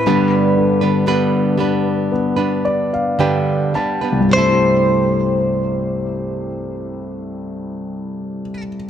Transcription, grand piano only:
<<
  \new Staff \with { instrumentName = "Grand piano" } { \time 4/4 \key c \major \tempo 4 = 52 r2 r8 d''16 f''16 g''8 a''8 | r1 | }
  \new Staff \with { instrumentName = "Grand piano" } { \time 4/4 \key c \major g,8 d8 b8 d'8 b4 g'4 | <c, g, c a e' g'>1 | }
>>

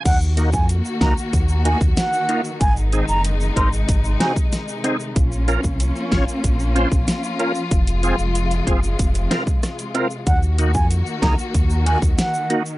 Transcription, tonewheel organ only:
\new Staff \with { instrumentName = "Tonewheel organ" } { \time 4/4 \key ees \dorian \tempo 4 = 94 r8 <bes ees' ges'>8 r8 <bes ees' ges'>8 r8 <bes ees' ges'>8 r8 <bes ees' f'>8 | r8 <c' ees' aes'>8 r8 <c' ees' bes'>8 r8 <c' ees' ges'>8 r8 <c' ees' aes'>8 | r8 <des' f' bes'>8 r8 <des' f' des''>8 r8 <des' f' c''>8 r8 <des' f' bes'>8 | r8 <c' f' aes'>8 r8 <c' f' aes'>8 r8 <c' f' bes'>8 r8 <c' f' bes'>8 |
r8 <bes ees' ges'>8 r8 <bes ees' aes'>8 r8 <bes ees' ges'>8 r8 <bes ees' ges'>8 | }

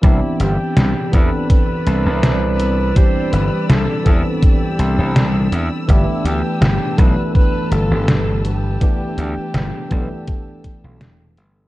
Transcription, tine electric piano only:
\new Staff \with { instrumentName = "Tine electric piano" } { \time 4/4 \key c \lydian \tempo 4 = 82 <e b c' d' g'>4. <e b c' d' a'>2~ <e b c' d' a'>8 | <e g c' d' g'>4. <e b c' d' a'>2~ <e b c' d' a'>8 | <e a b d' g'>4. <e a b d' a'>2~ <e a b d' a'>8 | <e a b d' g'>4. <e a b d' a'>2~ <e a b d' a'>8 | }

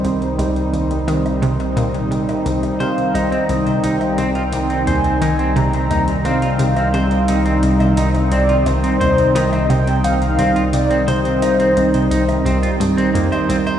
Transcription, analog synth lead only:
\new Staff \with { instrumentName = "Analog synth lead" } { \time 4/4 \key c \minor \tempo 4 = 87 r1 | f''8 ees''4 g''8 g''4 aes''4 | bes''4 f''2~ f''8 r8 | d''8 c''4 ees''8 g''8 f''4 d''8 |
c''2. r4 | }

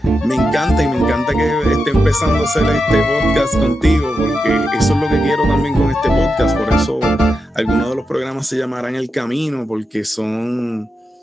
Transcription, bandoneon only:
\new Staff \with { instrumentName = "Bandoneon" } { \time 3/4 \key d \minor \tempo 4 = 189 r8 cis''16 d''16 e''16 f''16 g''8 f''8. cis''16 | d''4 r2 | r8 bes'16 bes'16 d''16 e''16 f''8 f''32 e''32 f''16 e''8~ | e''4. cis''4 r8 |
r8 a'16 a'16 cis''16 d''16 e''8 f''8 g''8~ | g''4. bes''4 r8 | r8 cis''16 d''16 e''4 e''8 d''8 | <a' d'' f''>8 r8 <a' d'' f''>8 <a' d'' f''>8 r4 |
f''8 r2 r8 | }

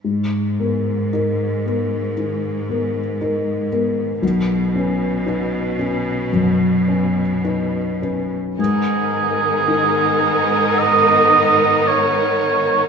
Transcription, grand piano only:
\new Staff \with { instrumentName = "Grand piano" } { \time 4/4 \key gis \minor \tempo 4 = 56 gis,8 <b ais'>8 <dis' ais'>8 <b ais'>8 dis8 <b ais'>8 <dis' ais'>8 <b ais'>8 | b,,8 <cis' b'>8 <dis' b'>8 <cis' b'>8 fis,8 <cis' b'>8 <dis' b'>8 <cis' b'>8 | gis,4 dis2. | }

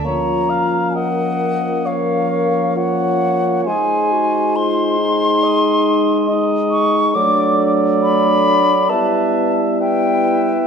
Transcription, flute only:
\new Staff \with { instrumentName = "Flute" } { \time 4/4 \key bes \minor \tempo 4 = 67 bes''4 ges''4 f''4 ges''4 | aes''4 c'''2~ c'''8 des'''8 | \key d \major d'''8 r8 b''4 a''4 g''4 | }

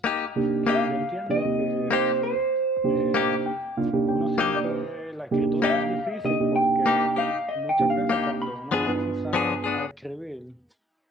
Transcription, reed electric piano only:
\new Staff \with { instrumentName = "Reed electric piano" } { \time 4/4 \key c \minor \tempo 4 = 97 << { r1 | r4. g''8 f''8 g''8 ees''16 d''16 c''8 | r1 | r1 | } \\ { r8 <c bes d' ees' g'>4 r8 <c bes d' ees' g'>16 <c bes c' ees' g'>4. r16 | r8 <c bes d' ees' g'>4 r8 <c bes d' ees' f'>16 <c bes d' ees' g'>4. r16 | r8 <c bes d' ees' g'>4 r8 <c bes d' ees' g'>16 <c bes d' ees' g'>4. r16 | r8 <c bes d' ees' g'>4 r8 <g, b d' f' aes'>16 <g, b d' f' b'>4. r16 | } >> }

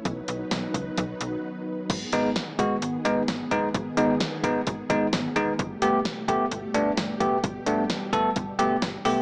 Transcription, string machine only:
\new Staff \with { instrumentName = "String machine" } { \time 4/4 \key gis \phrygian \tempo 4 = 130 << { <fis b'>1 | <dis gis'>1~ | <dis gis'>1 | <b, g'>1~ |
<b, g'>1 | } \\ { dis'1 | b1~ | b1 | a1 |
g1 | } >> }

